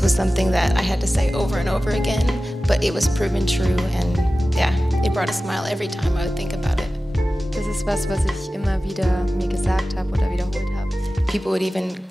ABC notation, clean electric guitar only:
X:1
M:4/4
L:1/16
Q:"Swing 16ths" 1/4=80
K:Am
V:1 name="Clean electric guitar"
F4 z2 _A z c2 A6 | F4 z2 G z A2 G6 | [K:Dm] F4 z2 A z c2 A6 | F4 z2 A z c2 B6 |]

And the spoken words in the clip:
was something that I had to say over and over again, but it was proven true, and yeah, it brought a smile every time I would think about it. Das ist was, was ich immer wieder mir gesagt habe oder wiederholt habe. People would even